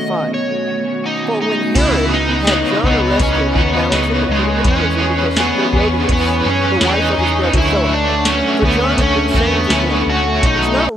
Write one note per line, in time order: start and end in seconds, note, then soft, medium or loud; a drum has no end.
0.00 0.30 B2 medium
0.00 1.72 D#3 medium
0.00 0.47 A3 soft
0.00 1.71 A3 medium
0.00 1.72 B3 medium
0.00 0.12 C#4 medium
0.00 0.65 F#4 medium
0.00 1.71 F#4 medium
0.00 0.34 D#5 medium
0.12 0.84 C#4 soft
0.31 1.83 B2 medium
0.31 1.37 C#5 medium
0.49 1.38 A3 soft
0.67 1.01 F#4 medium
0.85 1.20 C#4 medium
1.03 1.40 D#4 medium
1.03 1.82 F#4 medium
1.21 1.57 C#4 medium
1.39 1.83 A3 medium
1.39 1.77 D#4 medium
1.57 1.93 C#4 soft
1.75 2.62 C#2 loud
1.75 2.11 C#3 medium
1.75 3.18 C#3 medium
1.75 2.12 E3 medium
1.75 2.12 B3 medium
1.75 2.10 E4 loud
1.75 2.10 G#4 medium
1.75 7.50 B4 medium
1.75 7.50 C#5 medium
1.75 4.62 D#5 medium
1.75 10.39 C#6 medium
1.75 kick loud
1.75 closed hi-hat medium
1.75 crash loud
1.93 2.29 B3 medium
2.11 2.46 D#4 medium
2.11 2.48 D#4 medium
2.11 2.87 D#4 loud
2.11 2.47 G#4 medium
2.16 2.47 B3 soft
2.29 2.65 B3 medium
2.47 2.83 C#3 medium
2.47 2.84 E3 medium
2.47 2.84 B3 medium
2.47 2.82 D#4 medium
2.47 2.84 D#4 medium
2.47 2.81 G#4 medium
2.47 snare loud
2.47 closed hi-hat medium
2.47 tambourine medium
2.65 3.01 B3 medium
2.83 3.15 C#2 loud
2.83 3.22 B3 medium
2.83 3.55 D#4 medium
2.83 3.21 D#4 medium
2.83 3.19 G#4 medium
2.83 kick loud
2.87 3.20 B3 soft
3.02 3.37 B3 medium
3.19 3.52 C#2 loud
3.19 4.64 C#3 medium
3.19 3.56 E3 medium
3.19 3.57 B3 medium
3.19 3.58 C#4 medium
3.19 kick loud
3.19 closed hi-hat medium
3.38 3.74 B3 medium
3.55 3.88 D#2 medium
3.55 4.32 B3 loud
3.55 3.91 D#4 medium
3.55 3.93 D#4 medium
3.55 3.92 G#4 medium
3.55 kick loud
3.60 3.92 B3 soft
3.74 4.10 B3 medium
3.91 4.24 C#2 loud
3.91 4.28 C#3 medium
3.91 4.28 E3 medium
3.91 4.29 B3 medium
3.91 4.27 D#4 medium
3.91 4.28 D#4 medium
3.91 4.26 G#4 medium
3.91 snare loud
3.91 closed hi-hat medium
3.91 tambourine medium
4.10 4.46 B3 medium
4.27 4.60 C#2 loud
4.27 4.72 D#4 medium
4.27 4.65 D#4 medium
4.27 4.64 G#4 medium
4.31 4.67 G#3 medium
4.31 4.64 B3 soft
4.46 4.82 B3 medium
4.64 5.51 E2 loud
4.64 5.00 E3 medium
4.64 6.07 E3 medium
4.64 5.01 B3 medium
4.64 5.39 C#4 loud
4.64 4.98 G#4 medium
4.64 7.51 G#5 medium
4.64 kick loud
4.64 closed hi-hat medium
4.82 5.18 C#4 medium
4.99 5.37 C#4 medium
4.99 5.36 G#4 medium
4.99 5.35 G#4 medium
5.04 5.36 B3 medium
5.18 5.54 C#4 medium
5.36 5.72 E3 medium
5.36 5.73 B3 medium
5.36 5.73 C#4 medium
5.36 5.72 G#4 medium
5.36 5.70 G#4 medium
5.36 snare loud
5.36 closed hi-hat medium
5.36 tambourine medium
5.40 6.11 B3 loud
5.55 5.90 C#4 medium
5.72 6.05 E2 loud
5.72 6.10 C#4 soft
5.72 6.08 G#4 medium
5.72 6.43 G#4 medium
5.72 kick loud
5.76 6.08 B3 soft
5.91 6.26 C#4 medium
6.08 6.41 E2 loud
6.08 6.45 E3 medium
6.08 7.53 E3 medium
6.08 6.45 B3 medium
6.08 6.46 C#4 medium
6.08 kick loud
6.08 closed hi-hat medium
6.12 6.48 B3 medium
6.12 6.43 G#4 medium
6.27 6.63 C#4 medium
6.44 6.77 F#2 medium
6.44 6.81 C#4 medium
6.44 6.81 G#4 medium
6.44 6.80 G#4 medium
6.49 6.80 B3 soft
6.49 6.84 C#4 loud
6.63 6.99 C#4 medium
6.80 7.13 E2 loud
6.80 7.17 E3 medium
6.80 7.17 B3 medium
6.80 7.17 C#4 medium
6.80 7.16 G#4 medium
6.80 7.15 G#4 medium
6.80 snare loud
6.80 closed hi-hat medium
6.80 tambourine medium
6.85 7.57 D#4 loud
6.99 7.35 C#4 medium
7.16 7.49 E2 loud
7.16 7.54 C#4 medium
7.16 7.53 G#4 medium
7.16 7.61 G#4 medium
7.21 7.54 B3 soft
7.36 7.72 C#4 medium
7.53 8.40 D2 loud
7.53 7.89 D3 medium
7.53 8.97 D3 medium
7.53 7.90 F#3 medium
7.53 7.90 A3 medium
7.53 7.90 C#4 medium
7.53 7.87 F#4 medium
7.53 10.40 A4 medium
7.53 10.40 C#5 medium
7.53 10.40 F#5 medium
7.53 kick loud
7.53 closed hi-hat medium
7.57 7.93 E4 loud
7.72 8.07 A3 medium
7.88 8.25 F#4 medium
7.93 8.25 A3 medium
7.93 8.29 D4 loud
8.08 8.44 A3 medium
8.25 8.62 D3 medium
8.25 8.62 F#3 medium
8.25 8.62 A3 medium
8.25 8.61 C#4 medium
8.25 8.62 C#4 medium
8.25 8.60 F#4 medium
8.25 snare loud
8.25 closed hi-hat loud
8.25 tambourine medium
8.29 8.65 C#4 medium
8.44 8.79 A3 medium
8.61 8.94 D2 loud
8.61 9.34 C#4 medium
8.61 8.99 C#4 medium
8.61 8.98 F#4 medium
8.61 kick loud
8.65 8.98 A3 medium
8.65 9.01 B3 medium
8.80 9.16 A3 medium
8.97 9.30 D2 loud
8.97 10.42 D3 medium
8.97 9.34 F#3 medium
8.97 9.35 A3 medium
8.97 9.34 C#4 medium
8.97 kick loud
8.97 closed hi-hat medium
9.01 9.33 C#4 loud
9.01 9.32 F#4 medium
9.16 9.52 A3 medium
9.33 9.66 E2 medium
9.33 9.70 C#4 medium
9.33 9.71 C#4 medium
9.33 9.70 F#4 medium
9.33 kick medium
9.37 9.70 A3 soft
9.37 10.10 B3 loud
9.53 9.88 A3 medium
9.70 10.02 D2 medium
9.70 10.06 D3 medium
9.70 10.07 F#3 medium
9.70 10.07 A3 medium
9.70 10.06 C#4 medium
9.70 10.07 C#4 medium
9.70 10.05 F#4 medium
9.70 snare loud
9.70 closed hi-hat medium
9.70 tambourine medium
9.89 10.24 A3 medium
10.06 10.38 D2 loud
10.06 10.78 C#4 medium
10.06 10.43 C#4 medium
10.06 10.42 F#4 medium
10.06 10.45 F#4 loud
10.10 10.43 A3 soft
10.25 10.60 A3 medium
10.42 10.89 B1 loud
10.42 10.78 B2 medium
10.42 10.89 B2 medium
10.42 10.79 D#3 medium
10.42 10.79 F#3 medium
10.42 10.79 A3 medium
10.42 10.78 C#4 medium
10.42 10.77 F#4 medium
10.42 10.89 B4 medium
10.42 10.89 D#5 medium
10.42 10.89 A5 medium
10.42 10.89 C#6 medium
10.42 kick loud
10.42 closed hi-hat medium
10.46 10.89 D#4 loud
10.60 10.89 A3 medium
10.78 10.89 A3 medium
10.78 10.89 C#4 medium
10.78 10.89 F#4 medium
10.82 10.89 F#3 soft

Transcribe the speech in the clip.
5. For when Herod had John arrested, he bound him and put him in prison because of Herodias, the wife of his brother Philip. For John had been saying to him, It's not